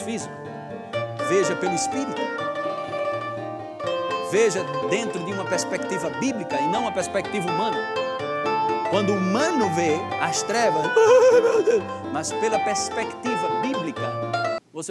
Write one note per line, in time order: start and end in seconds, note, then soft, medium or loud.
0.00 0.36 G3 medium
0.00 0.36 A3 soft
0.00 0.37 A#3 soft
0.20 0.68 D3 medium
0.45 0.68 G3 soft
0.45 0.69 A3 soft
0.45 0.69 A#3 medium
0.69 0.89 G3 soft
0.69 0.89 A3 soft
0.69 0.89 A#3 medium
0.93 1.19 A#2 medium
0.93 1.00 D5 loud
1.19 1.41 A#3 soft
1.19 1.41 C4 soft
1.19 1.42 D4 medium
1.19 1.42 D5 medium
1.42 1.67 A#3 soft
1.42 1.82 C4 soft
1.42 1.83 D4 medium
1.42 1.65 A#4 medium
1.66 1.92 F2 medium
1.66 1.90 G4 medium
1.92 2.16 A#3 medium
1.92 2.16 C4 soft
1.92 2.17 D4 soft
1.92 2.16 A4 medium
2.16 2.36 A#3 soft
2.16 2.36 C4 soft
2.16 2.36 D4 soft
2.16 2.38 A#4 medium
2.38 2.87 D#3 medium
2.38 2.46 D5 medium
2.48 2.54 D5 soft
2.55 2.62 D5 medium
2.64 2.86 D#4 soft
2.64 2.87 F4 soft
2.64 2.87 G4 medium
2.64 2.68 D5 soft
2.69 2.77 D5 medium
2.78 2.83 D5 soft
2.84 3.27 D#4 soft
2.84 2.91 D5 medium
2.88 3.27 F4 medium
2.88 3.27 G4 medium
2.88 2.97 D5 medium
2.99 3.04 D5 medium
3.05 3.12 D5 medium
3.11 3.59 A#2 medium
3.11 3.20 D5 medium
3.21 3.28 D5 medium
3.37 3.58 D#4 medium
3.37 3.58 F4 medium
3.37 3.59 G4 medium
3.59 3.79 D#4 soft
3.59 3.79 F4 soft
3.59 3.79 G4 soft
3.80 4.31 F3 medium
3.80 3.85 D5 medium
3.87 4.09 C5 loud
4.08 4.31 C4 medium
4.08 4.32 F4 soft
4.08 4.32 A4 medium
4.08 4.32 C5 loud
4.32 4.71 C4 medium
4.32 4.72 F4 soft
4.32 4.72 A4 medium
4.37 4.57 A4 medium
4.57 5.04 C3 medium
4.57 4.64 C5 medium
4.67 4.72 C5 medium
4.74 4.80 C5 medium
4.81 5.04 C4 medium
4.81 5.04 F4 soft
4.81 5.05 A4 medium
4.81 4.87 C5 medium
4.89 4.94 C5 medium
4.95 5.01 C5 medium
5.02 5.24 C4 soft
5.02 5.24 F4 soft
5.02 5.25 A4 medium
5.02 5.08 C5 medium
5.10 5.16 C5 medium
5.17 5.23 C5 medium
5.28 5.52 A#2 medium
5.28 5.37 A#4 medium
5.39 5.45 A#4 soft
5.46 5.52 A#4 medium
5.53 5.76 A#3 medium
5.53 5.76 C4 soft
5.53 5.76 D4 medium
5.53 5.60 A#4 medium
5.62 5.67 A#4 medium
5.70 5.75 A#4 soft
5.77 6.00 A#3 medium
5.77 6.17 C4 soft
5.77 6.17 D4 soft
5.77 5.82 A#4 soft
5.85 5.90 A#4 medium
5.92 5.97 A#4 medium
5.99 6.26 F2 medium
5.99 6.04 A#4 medium
6.05 6.11 A#4 medium
6.13 6.19 A#4 soft
6.26 6.49 A#3 soft
6.26 6.50 C4 medium
6.26 6.50 D4 medium
6.50 6.70 A#3 soft
6.50 6.70 C4 soft
6.50 6.70 D4 soft
6.50 6.73 A4 medium
6.74 7.22 F2 medium
6.74 6.98 G4 medium
7.00 7.22 F3 medium
7.00 7.23 A3 soft
7.00 7.23 C4 medium
7.00 7.24 F4 medium
7.23 7.63 F3 soft
7.23 7.63 A3 soft
7.23 7.63 C4 medium
7.23 7.48 G4 medium
7.48 7.95 C3 medium
7.48 7.71 A4 loud
7.72 7.95 F3 soft
7.72 7.95 A3 soft
7.72 7.96 C4 medium
7.72 7.94 A4 medium
7.96 8.15 F3 medium
7.96 8.15 A3 soft
7.96 8.15 C4 medium
7.96 8.18 C5 loud
8.19 8.67 D3 medium
8.19 8.45 D5 medium
8.43 8.67 A3 medium
8.43 8.67 D4 soft
8.43 8.67 F4 medium
8.43 8.67 A4 loud
8.68 9.07 A3 soft
8.68 9.07 D4 soft
8.68 9.07 F4 medium
8.68 8.84 A4 medium
8.85 8.92 E5 medium
8.91 9.38 A2 medium
8.91 9.37 D5 medium
9.15 9.37 A3 soft
9.15 9.38 D4 soft
9.15 9.38 F4 medium
9.38 9.58 A3 soft
9.38 9.58 D4 soft
9.38 9.58 F4 medium
9.38 9.61 A4 loud
9.61 10.09 G2 medium
9.61 9.86 G4 medium
9.85 10.08 F3 medium
9.85 10.08 G3 medium
9.85 10.09 B3 medium
9.85 10.10 F4 medium
10.09 10.49 F3 medium
10.09 10.49 G3 soft
10.09 10.49 B3 medium
10.09 10.33 G4 medium
10.33 10.81 D3 medium
10.33 10.58 A4 medium
10.58 10.80 F3 medium
10.58 10.80 G3 soft
10.58 10.81 B3 medium
10.58 10.82 A4 medium
10.81 11.01 F3 soft
10.81 11.01 G3 soft
10.81 11.02 B3 soft
10.81 11.06 B4 loud
11.06 11.54 C3 medium
11.06 11.14 C5 medium
11.15 11.21 C5 medium
11.22 11.29 C5 medium
11.30 11.53 G3 medium
11.30 11.54 C4 medium
11.30 11.54 E4 medium
11.30 11.37 C5 medium
11.38 11.44 C5 medium
11.46 11.51 C5 soft
11.52 11.94 G3 soft
11.52 11.94 C4 soft
11.52 11.95 E4 medium
11.52 11.58 C5 medium
11.59 11.65 C5 medium
11.67 11.72 C5 medium
11.73 11.79 C5 medium
11.78 12.26 G2 medium
11.78 11.87 C5 medium
11.89 11.95 C5 medium
12.03 12.26 G3 soft
12.03 12.26 C4 soft
12.03 12.26 E4 medium
12.27 12.47 G3 soft
12.27 12.47 C4 soft
12.27 12.47 E4 soft
12.27 12.52 A4 medium
12.51 12.99 F2 medium
12.51 12.87 G4 medium
12.77 12.99 A3 soft
12.77 13.00 C4 soft
12.77 13.00 F4 soft
12.91 13.01 A4 medium
13.01 13.40 A3 soft
13.01 13.40 C4 soft
13.01 13.40 F4 medium
13.01 13.08 A#4 medium
13.25 13.72 C3 medium
13.25 13.63 A4 loud
13.49 13.72 A3 soft
13.49 13.72 C4 soft
13.49 13.73 F4 medium
13.63 13.73 C5 medium
13.73 13.92 A3 soft
13.73 13.92 C4 soft
13.73 13.93 F4 soft
13.73 13.80 C5 loud
13.96 14.44 A#2 medium
13.96 14.35 D5 medium
14.22 14.45 A#3 soft
14.22 14.45 D4 soft
14.22 14.45 F4 medium
14.33 14.44 F5 loud
14.44 14.58 A#3 soft
14.44 14.58 D4 soft
14.44 14.58 F4 medium
14.44 14.58 E5 loud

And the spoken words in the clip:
físicos. Veja pelo Espírito. Veja dentro de uma perspectiva bíblica e não uma perspectiva humana. Quando o humano vê as trevas, mas pela perspectiva bíblica, você